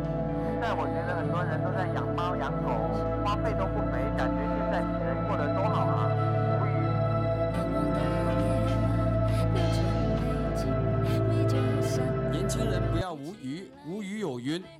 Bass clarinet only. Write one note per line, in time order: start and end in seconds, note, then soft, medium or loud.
0.00 1.25 E3 medium
1.23 2.49 D3 medium
2.48 3.47 E3 medium
3.74 5.03 F3 loud
5.01 5.63 E3 medium
5.62 6.89 D3 medium
6.87 7.50 E3 medium
7.51 9.08 F3 loud
9.39 10.03 E3 medium
10.02 10.66 D3 medium
10.65 13.01 C3 medium